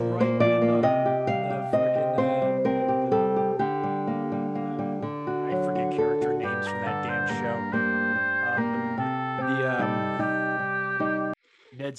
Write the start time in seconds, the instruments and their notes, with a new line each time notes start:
Already playing: nylon-string guitar A#2 A#3 A#4
0.00 nylon-string guitar F3
0.20 nylon-string guitar A#3 C5
0.40 nylon-string guitar F3 D5
0.62 nylon-string guitar A#3
0.83 nylon-string guitar C3 D#5
1.06 nylon-string guitar G4
1.27 nylon-string guitar G3 F5
1.50 nylon-string guitar G4
1.73 nylon-string guitar C4 D#5
1.95 nylon-string guitar G4
2.18 nylon-string guitar C4 C5
2.42 nylon-string guitar G3
2.65 nylon-string guitar C4 A#4
2.88 nylon-string guitar G4
3.11 nylon-string guitar G3 A4
3.36 nylon-string guitar G4
3.59 nylon-string guitar D3 G4
3.83 nylon-string guitar G3
4.07 nylon-string guitar A#3
4.32 nylon-string guitar G3
4.55 nylon-string guitar A#3
4.79 nylon-string guitar G3
5.03 nylon-string guitar D3
5.27 nylon-string guitar F#4
5.52 nylon-string guitar F#3
5.75 nylon-string guitar F#4
5.98 nylon-string guitar A4
6.21 nylon-string guitar F#4
6.43 nylon-string guitar G2, oboe G4
6.67 oboe A#4
6.86 nylon-string guitar D3, oboe A4
7.09 oboe C5
7.29 nylon-string guitar G3 A#3, oboe A#4
7.73 nylon-string guitar G3 A#3, oboe C5
8.15 nylon-string guitar G3
8.57 nylon-string guitar G3 A#3, oboe A#4
8.98 nylon-string guitar C3, oboe A4
9.38 nylon-string guitar C4, oboe G4
9.79 nylon-string guitar G3 D#4, oboe A4
10.19 nylon-string guitar G3 D#4, oboe G4
10.59 nylon-string guitar G3
10.99 nylon-string guitar G3 D#4